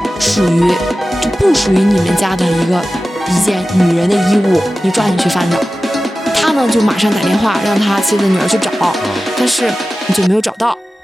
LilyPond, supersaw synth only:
\new Staff \with { instrumentName = "Supersaw synth" } { \time 4/4 \key gis \minor \tempo 4 = 140 <b' dis''>8 r16 <b' dis''>8 r16 <b' dis''>8 r16 <dis'' fis''>8 r16 <b' gis''>8. r16 | <b' gis''>8 r16 <b' gis''>8 r16 <b' gis''>8 r16 <gis'' b''>8 r16 <ais'' cis'''>8. r16 | <dis'' fis''>8 r16 <dis'' fis''>8 r16 <dis'' fis''>8 r16 <b' gis''>8 r16 <fis'' ais''>8. r16 | <cis'' e''>8 r16 <cis'' e''>8 r16 <cis'' e''>8 r16 <e'' gis''>8 r16 <cis'' ais''>8. r16 |
<e'' gis''>8 r16 <e'' gis''>8 r16 <e'' gis''>8 r16 <gis'' b''>8 r16 <e'' cis'''>8. r16 | <fis' dis''>8 r16 <fis' dis''>8 r16 <fis' dis''>8 r16 <dis'' fis''>8 r16 <dis'' gis''>8. r16 | }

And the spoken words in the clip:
属于就不属于你们家的一个。”一件女人的衣物，你抓紧去翻找。他呢，就马上打电话让他妻子女儿去找，但是就没有找到，